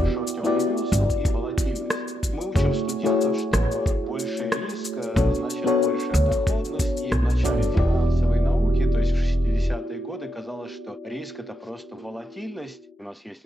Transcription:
0.00 0.40 B3 medium
0.00 0.40 E4 medium
0.00 0.40 F#4 medium
0.00 0.41 G4 medium
0.00 0.41 D5 medium
0.27 shaker medium
0.43 2.51 B3 medium
0.43 2.52 E4 medium
0.43 2.52 F#4 medium
0.43 2.52 G4 medium
0.43 2.53 D5 loud
0.43 shaker soft
0.60 shaker soft
0.77 shaker soft
0.92 1.04 G1 loud
0.92 shaker medium
1.10 kick medium
1.10 shaker soft
1.25 kick loud
1.25 shaker soft
1.58 kick loud
1.58 shaker medium
1.76 shaker soft
1.90 cross-stick medium
1.90 shaker soft
2.08 shaker soft
2.23 kick medium
2.23 shaker medium
2.41 shaker soft
2.55 2.67 F#1 loud
2.55 3.01 A3 medium
2.55 3.01 E4 medium
2.55 3.01 F#4 medium
2.55 3.01 G#4 medium
2.55 3.02 C#5 medium
2.55 kick loud
2.55 shaker soft
2.89 shaker medium
3.03 5.12 A3 medium
3.03 5.12 E4 medium
3.03 5.12 F#4 medium
3.03 5.13 G#4 medium
3.03 5.13 C#5 medium
3.03 shaker soft
3.21 shaker soft
3.38 shaker soft
3.53 3.65 A1 loud
3.53 cross-stick medium
3.53 shaker medium
3.71 shaker soft
3.86 kick loud
3.86 shaker soft
4.19 shaker medium
4.37 shaker soft
4.52 cross-stick medium
4.52 shaker soft
4.69 shaker soft
4.85 shaker medium
5.02 shaker soft
5.16 5.28 B1 loud
5.16 5.62 B3 medium
5.16 5.62 D4 medium
5.16 5.62 F#4 medium
5.16 5.62 A4 medium
5.16 5.63 C#5 medium
5.16 kick loud
5.16 shaker soft
5.35 shaker soft
5.50 shaker medium
5.64 7.40 B3 loud
5.64 7.41 D4 medium
5.64 7.41 F#4 medium
5.64 7.42 A4 medium
5.64 7.42 C#5 loud
5.64 shaker soft
5.83 shaker soft
6.00 shaker soft
6.14 6.25 D2 loud
6.14 shaker medium
6.32 kick medium
6.32 shaker soft
6.47 kick loud
6.47 shaker soft
6.65 shaker soft
6.79 kick loud
6.79 shaker medium
6.97 shaker soft
7.12 7.62 B1 loud
7.12 cross-stick medium
7.12 shaker soft
7.30 shaker soft
7.43 7.73 B3 medium
7.43 7.73 D4 medium
7.43 7.73 F#4 medium
7.43 7.74 A4 medium
7.43 7.74 D5 medium
7.43 kick medium
7.43 shaker medium
7.62 7.72 F#1 medium
7.62 shaker soft
7.74 9.69 E1 medium
7.74 11.83 B3 medium
7.74 11.83 E4 medium
7.74 11.84 F#4 medium
7.74 11.84 G4 medium
7.74 kick loud
7.79 11.85 D5 medium

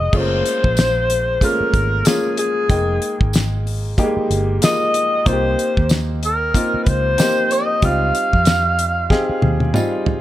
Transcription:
0.00 0.11 F1 medium
0.00 0.13 G#3 medium
0.00 0.15 B3 medium
0.00 0.15 D#4 medium
0.00 0.14 F#4 medium
0.00 0.15 G4 medium
0.00 0.19 D#5 medium
0.13 0.41 F#1 loud
0.13 1.13 G#3 medium
0.13 0.21 A3 medium
0.13 1.14 C#4 medium
0.13 1.14 F4 medium
0.13 kick loud
0.13 crash medium
0.17 1.17 A#3 medium
0.17 1.46 C5 loud
0.46 closed hi-hat medium
0.64 1.38 A#1 medium
0.64 kick medium
0.77 snare loud
0.77 closed hi-hat medium
0.77 tambourine medium
1.10 closed hi-hat medium
1.41 1.94 G#3 medium
1.41 1.49 A3 medium
1.41 1.94 C#4 medium
1.41 1.94 F4 medium
1.41 2.08 A#4 medium
1.41 kick medium
1.41 closed hi-hat medium
1.48 1.97 A#3 medium
1.60 muted fingered electric bass stroke soft
1.73 2.01 G#1 medium
1.73 kick loud
1.73 closed hi-hat medium
2.05 2.58 G#3 medium
2.05 2.58 A#3 medium
2.05 2.58 C#4 medium
2.05 2.58 F4 medium
2.05 2.38 G#4 medium
2.05 snare loud
2.05 closed hi-hat loud
2.05 tambourine medium
2.37 3.30 G#4 medium
2.37 closed hi-hat medium
2.69 2.98 F1 loud
2.69 3.69 G#3 medium
2.69 3.70 A#3 medium
2.69 3.70 D#4 medium
2.69 3.70 G5 medium
2.69 kick loud
2.69 closed hi-hat medium
3.02 closed hi-hat medium
3.21 3.94 G#1 medium
3.21 kick medium
3.33 snare loud
3.33 closed hi-hat medium
3.33 tambourine medium
3.67 open hi-hat soft
3.97 4.05 G3 medium
3.97 4.50 A#3 medium
3.97 4.50 D#4 medium
3.97 4.50 G4 loud
3.97 kick medium
3.97 closed hi-hat medium
4.04 4.53 G#3 medium
4.17 muted fingered electric bass stroke soft
4.30 4.58 G1 medium
4.30 closed hi-hat medium
4.61 5.14 G#3 medium
4.61 5.14 A#3 medium
4.61 5.14 D#4 medium
4.61 5.14 F4 medium
4.61 5.29 D#5 loud
4.61 snare loud
4.61 closed hi-hat loud
4.61 tambourine medium
4.94 closed hi-hat medium
5.25 5.54 C2 loud
5.25 6.26 A#3 medium
5.25 6.26 C4 medium
5.25 6.26 D#4 medium
5.25 5.34 F4 medium
5.25 5.91 C5 loud
5.25 kick loud
5.25 closed hi-hat medium
5.33 6.30 G4 medium
5.59 closed hi-hat medium
5.77 6.51 D#2 medium
5.77 kick medium
5.89 snare loud
5.89 closed hi-hat medium
5.89 tambourine medium
6.23 6.85 A#4 loud
6.23 closed hi-hat medium
6.54 7.06 A#3 medium
6.54 7.06 C4 medium
6.54 7.07 D#4 medium
6.54 7.07 F4 medium
6.54 kick medium
6.54 closed hi-hat medium
6.74 muted fingered electric bass stroke soft
6.83 7.15 C#2 medium
6.83 6.90 B4 medium
6.83 kick loud
6.83 closed hi-hat medium
6.89 7.54 C5 loud
7.18 7.70 A#3 medium
7.18 7.71 C4 medium
7.18 7.71 D#4 medium
7.18 7.71 G4 medium
7.18 snare loud
7.18 closed hi-hat loud
7.18 tambourine medium
7.51 7.86 D#5 loud
7.51 closed hi-hat medium
7.82 8.11 C#2 loud
7.82 8.83 G3 medium
7.82 8.83 C4 medium
7.82 8.83 D#4 medium
7.82 8.83 F4 medium
7.82 9.77 F5 loud
7.82 kick loud
7.82 closed hi-hat medium
8.15 closed hi-hat medium
8.33 9.07 F2 medium
8.33 kick medium
8.45 snare loud
8.45 closed hi-hat medium
8.45 tambourine medium
8.79 closed hi-hat medium
9.10 9.63 C4 medium
9.10 9.63 D#4 medium
9.10 9.63 G4 medium
9.10 9.63 G#4 loud
9.10 kick medium
9.10 snare medium
9.29 muted fingered electric bass stroke soft
9.42 9.71 D#2 medium
9.42 high tom medium
9.60 high tom medium
9.74 10.21 G3 medium
9.74 10.21 C4 medium
9.74 10.21 D#4 medium
9.74 10.21 F4 medium
9.74 mid tom medium
9.74 tambourine medium
10.06 floor tom medium

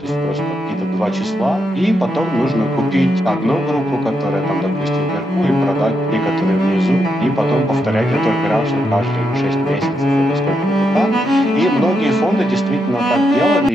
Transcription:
0.05 0.36 D3 medium
0.38 0.72 E3 medium
0.73 1.07 F#3 medium
1.07 1.24 G3 medium
1.25 1.41 A3 medium
1.40 1.74 G3 medium
1.74 2.08 F#3 medium
2.08 2.41 E3 medium
2.42 2.76 D3 medium
2.75 2.92 C#3 medium
2.92 3.25 F#3 medium
3.27 3.34 E3 medium
3.42 3.76 D3 medium
3.77 4.10 C#3 medium
4.10 4.43 D3 medium
4.43 4.60 E3 medium
4.60 4.77 F#3 medium
4.76 5.09 D3 medium
5.09 5.26 E3 medium
5.26 5.42 F#3 medium
5.43 5.76 C#3 medium
5.75 6.08 D3 medium
6.09 6.41 E3 medium
6.41 6.57 F#3 medium
6.57 6.73 G3 medium
6.72 7.05 F#3 medium
7.05 7.21 E3 medium
7.22 7.38 C#3 medium
7.36 7.68 D3 medium
7.69 7.85 C#3 medium
7.86 8.02 A2 medium
8.01 8.18 B2 medium
8.17 8.51 E3 medium
8.52 8.68 D3 medium
8.67 8.84 C#3 medium
8.85 9.00 A2 medium
9.01 9.33 B2 medium
9.33 9.65 C#3 medium
9.65 9.72 D3 medium
9.81 9.88 E3 medium
9.96 10.29 C#3 medium
10.29 10.46 D3 medium
10.47 10.63 E3 medium
10.63 10.96 G3 medium
10.96 11.12 A3 medium
11.13 11.29 B3 medium
11.28 11.45 C#4 medium
11.46 11.63 A3 medium
11.63 11.80 B3 medium
11.80 11.96 G3 medium
11.95 12.29 A3 medium
12.29 12.96 G3 medium
12.97 13.14 B3 medium
13.15 13.31 C#4 medium
13.31 13.64 D4 loud
13.64 13.69 C#4 medium

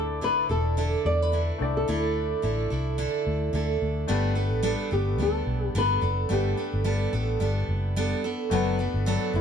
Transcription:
0.00 0.22 D2 loud
0.00 0.21 D3 medium
0.00 1.55 A3 medium
0.00 0.22 D4 medium
0.00 1.56 D4 medium
0.00 0.21 E4 medium
0.00 1.56 E4 medium
0.00 0.21 A4 medium
0.00 0.23 A4 medium
0.00 1.57 D5 medium
0.21 0.44 A1 medium
0.21 0.49 D3 medium
0.21 0.50 D4 medium
0.21 0.49 E4 medium
0.21 0.48 A4 medium
0.21 0.49 B4 loud
0.49 0.95 E1 medium
0.49 0.76 D4 soft
0.49 0.77 E4 medium
0.49 0.77 A4 medium
0.49 1.05 A4 medium
0.77 1.32 D3 medium
0.77 1.33 D4 medium
0.77 1.32 E4 medium
0.77 1.34 A4 medium
1.05 1.50 E2 medium
1.05 1.22 D5 loud
1.22 1.76 B4 medium
1.32 1.87 D3 medium
1.32 1.88 D4 medium
1.32 1.88 E4 medium
1.32 1.89 A4 medium
1.58 1.83 C2 medium
1.58 3.76 A3 medium
1.58 3.77 D4 medium
1.58 3.78 E4 medium
1.58 3.78 D5 medium
1.77 1.88 A4 medium
1.88 2.34 D2 loud
1.88 2.42 D3 medium
1.88 2.43 D4 medium
1.88 2.42 E4 medium
1.88 3.51 E4 medium
1.88 2.44 A4 loud
2.42 2.66 A1 medium
2.42 2.70 D3 medium
2.42 2.71 D4 medium
2.42 2.70 E4 medium
2.42 2.69 A4 medium
2.70 3.06 C2 medium
2.70 2.97 D4 soft
2.70 2.98 E4 medium
2.70 2.97 A4 medium
2.98 3.52 D3 medium
2.98 3.53 D4 medium
2.98 3.53 E4 medium
2.98 3.55 A4 loud
3.27 3.49 D2 loud
3.53 3.76 D2 loud
3.53 4.08 D3 medium
3.53 4.08 D4 medium
3.53 4.08 E4 medium
3.53 4.09 A4 medium
3.82 4.04 D2 medium
4.07 4.52 G1 loud
4.07 4.36 G3 medium
4.07 6.25 A3 medium
4.07 6.26 B3 medium
4.07 4.35 B3 medium
4.07 4.36 D4 loud
4.07 6.26 D4 medium
4.07 6.27 G4 medium
4.07 4.34 A4 loud
4.07 6.27 B4 medium
4.35 4.62 B3 medium
4.35 4.62 D4 medium
4.35 4.63 A4 medium
4.52 4.75 A1 medium
4.63 4.91 G3 medium
4.63 4.91 B3 medium
4.63 4.91 D4 loud
4.63 4.90 A4 loud
4.91 5.19 G1 medium
4.91 5.19 B3 medium
4.91 5.18 D4 soft
4.91 5.21 G4 medium
4.91 5.19 A4 medium
5.18 5.42 D2 loud
5.18 5.74 G3 medium
5.18 5.75 B3 medium
5.18 5.75 D4 medium
5.18 5.76 A4 medium
5.22 5.66 A4 medium
5.47 5.70 B1 medium
5.66 5.78 G4 medium
5.75 5.97 G1 loud
5.75 6.02 G3 medium
5.75 6.01 B3 medium
5.75 6.02 D4 medium
5.75 6.00 A4 medium
5.75 6.28 B4 loud
6.01 6.25 F#1 medium
6.01 6.29 B3 soft
6.01 6.28 D4 soft
6.01 6.29 A4 medium
6.29 6.53 G1 loud
6.29 6.57 G3 medium
6.29 8.46 A3 medium
6.29 8.47 B3 medium
6.29 6.57 B3 medium
6.29 6.57 D4 medium
6.29 8.47 D4 medium
6.29 8.48 G4 medium
6.29 6.56 A4 medium
6.29 8.48 B4 medium
6.33 7.38 G4 medium
6.57 6.84 B3 soft
6.57 6.84 D4 soft
6.57 6.85 A4 medium
6.73 7.06 G1 loud
6.84 7.12 G3 medium
6.84 7.13 B3 medium
6.84 7.13 D4 medium
6.84 7.12 A4 medium
7.13 7.36 A1 medium
7.13 7.40 B3 medium
7.13 7.40 D4 medium
7.13 7.40 A4 medium
7.40 7.63 G1 medium
7.40 7.95 G3 medium
7.40 7.97 B3 medium
7.40 7.97 D4 medium
7.40 7.97 A4 medium
7.68 8.14 F#1 medium
7.96 8.24 G3 medium
7.96 8.24 B3 loud
7.96 8.24 D4 medium
7.96 8.23 A4 loud
8.24 8.51 B3 medium
8.24 8.51 D4 medium
8.24 8.51 A4 medium
8.50 8.86 F#1 loud
8.50 8.79 F#3 loud
8.50 9.40 A3 medium
8.50 9.40 B3 medium
8.50 8.79 B3 loud
8.50 9.40 D4 medium
8.50 8.79 D4 loud
8.50 9.40 F#4 medium
8.50 8.78 A4 loud
8.50 9.40 B4 medium
8.79 9.06 B3 medium
8.79 9.06 D4 medium
8.79 9.06 A4 medium
8.94 9.16 G1 medium
9.06 9.34 F#3 loud
9.06 9.34 B3 loud
9.06 9.34 D4 loud
9.06 9.32 A4 loud
9.33 9.40 F#1 medium
9.33 9.40 B3 soft
9.33 9.40 D4 soft
9.33 9.40 E4 medium
9.33 9.40 A4 medium

